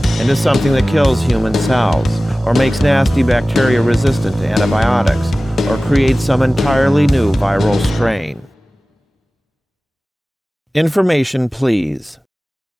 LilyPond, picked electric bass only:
\new Staff \with { instrumentName = "Picked electric bass" } { \clef bass \time 4/4 \key c \lydian \tempo 4 = 119 a,,8 a,,8 g,,8 g,8 e,8 a,,8 a,,8 a,,8 | a,,8 a,,8 g,,8 g,8 e,8 a,,8 a,,8 a,,8 | a,,8 a,,8 g,,8 g,8 e,8 a,,8 a,,8 a,,8 | a,,8 a,,8 g,,8 g,8 e,8 a,,8 a,,8 a,,8 |
r1 | }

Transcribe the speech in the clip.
into something that kills human cells, or makes nasty bacteria resistant to antibiotics, or creates some entirely new viral strain. Information, please.